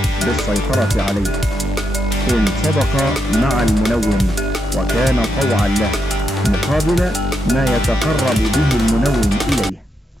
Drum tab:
RD |x-----------x-----------x-----------x-----x-----x-----------x-----------x-----x-----x-----------|x-----------x-----------x-----------x-----------x-----------x-----------x-----------x-----------|x-----------x-----------x-----------x-----x-----x-----------x-----------x-----x-----x-----------|x-----------x-----------x-----------x-----------x-----------x-----------x-----------x-----------|
HH |x-----------x-----------x-----------x-----------x-----------x-----------x-----------x-----------|x-----------x-----------x-----------x-----------x-----------x-----------x-----------x-----------|x-----------x-----------x-----------x-----------x-----------x-----------x-----------x-----------|x-----------x-----------x-----------x-----------x-----------x-----------x-----------x-----------|
SH |------------x-----------------------x-----------------------x-----------------------x-----x-----|------------x-----------------------x-----------------------x-----------------------x-----x-----|------------x-----------------------x-----------------------x-----x-----------------x-----x-----|------------x-----------------------x-----------------------x-----------------------x-----x-----|
SD |------------------o-----o-----o-----------------------o-----o-----o-----o-----------------o-----|------o-----------------o-----o-----------------------o-----------------o-----o-----------------|------------------o-----o-----o-----------------------o-----o-----o-----o-----------------o-----|------o-----------------o-----o-----------------------o-----------------o-----o-----------------|
BD |o-----------------------------------------------------------o-----------------o-----------------|o-----------------------------------------------------------o-----------------------------------|o-----------------------------------------------------------o-----------------o-----------------|o-----------------------------------------------------------o-----------------------------------|

RD |x-----------x-----------x-----------x-----x-----x-----------x-----------x-----x-----x-----------|x-----------x-----------x-----------x-----------x-----------x-----------x-----------x-----x--x--|x-----------x-----------x-----x-----x-----------x-----------x-----------x-----x-----x-----------|
HH |x-----------x-----------x-----------x-----------x-----------x-----------x-----------x-----------|x-----------x-----------x-----------x-----------x-----------x-----------x-----------x-----------|x-----------x-----------x-----------x-----------x-----------x-----------x-----------x-----------|
SH |------------x-----------------------x-----------------------x-----------------------x-----x-----|------------x-----------------------x-----------------------x-----------------------x-----x-----|------------x-----------------------x-----------------------x-----x-----------------x-----x-----|
SD |------------------o-----o-----o-----------------------o-----o-----o-----o-----------------o-----|------o-----------------o-----o-----------------------o-----------------o-----o-----o-----o--o--|------o-----o-----o-----o-----o-----------------------o-----o-----o-----o-----o-o---o---o-o-----|
BD |o-----------------------------------------------------------o-----------------o-----------------|o-----------------------------------------------------------o-----------------------------------|o-----------------------------------------------------------o-----------------o-----------------|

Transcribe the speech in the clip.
بالسيطرة عليه. إن صدق مع المنوم وكان طوعا له مقابل ما يتقرب به المنوم إليه.